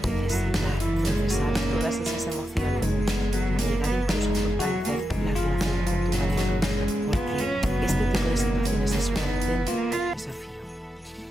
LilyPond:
<<
  \new Staff \with { instrumentName = "Vibraphone" } { \time 5/4 \key fis \major \tempo 4 = 118 ais'8 fis'8 fis'8 e'8 gis'8 ais'2 r8 | b'8 gis'4 fis'8 ais'8 b'8 gis'4 fis'8 ais'8 | gis'8 eis'4. fis'4 gis'4 b'8 cis''8 | b'4 ais'4 gis'8 ais'8 b'4 ais'8 eis''8 | }
  \new Staff \with { instrumentName = "Tine electric piano" } { \time 5/4 \key fis \major dis'8 e'4 e'4 fis'8 cis'4 e'4 | fis'8 dis'8 b8 b4 r8 dis'4 fis'4 | dis'8 eis'4 eis'4 fis'8 cis'4 eis'4 | fis'8 dis'8 b8 b4 r8 dis'4 eis'4 | }
  \new Staff \with { instrumentName = "Cello" } { \time 5/4 \key fis \major ais8 fis8 fis8 e8 gis8 ais2 r8 | b8 gis4 fis8 ais8 b8 gis4 fis8 ais8 | gis8 eis4. fis4 gis4 b8 cis'8 | b4 ais4 gis8 ais8 b4 ais8 eis'8 | }
  \new Staff \with { instrumentName = "Tonewheel organ" } { \clef bass \time 5/4 \key fis \major r4 <ais, dis gis cis'>8 r8 <ais, dis gis cis'>4. r4. | r8 <ais, dis gis cis'>8 r4 <ais, dis gis cis'>8 r2 r8 | r4 <ais, dis gis cis'>8 r8 <ais, dis gis cis'>4. r4. | r8 <b, cis fis dis'>4. <cis fis b cis'>8 r2 r8 | }
  \new Staff \with { instrumentName = "Analog synth bass" } { \clef bass \time 5/4 \key fis \major fis,,1 r4 | fis,,8 fis,,1 r8 | fis,,1 r4 | fis,,8 fis,,1 r8 | }
  \new DrumStaff \with { instrumentName = "Drums" } \drummode { \time 5/4 <hh bd>8 hh8 <hh sn>8 hh8 <hh sn>8 hh8 <hh sn>8 hh8 <hh sn>8 hh8 | <hh bd>8 hh8 <hh sn>8 hh8 hh8 hh8 <hh sn>8 <hh sn>8 hh8 hh8 | <hh bd>8 hh8 <hh sn>8 hh8 <hh sn>8 <hh sn>8 <hh sn>8 hh8 <hh bd>8 hh8 | <hh bd>8 hh8 <hh sn>8 hh8 hh8 <hh sn>8 <hh sn>8 hh8 hh8 hh8 | }
>>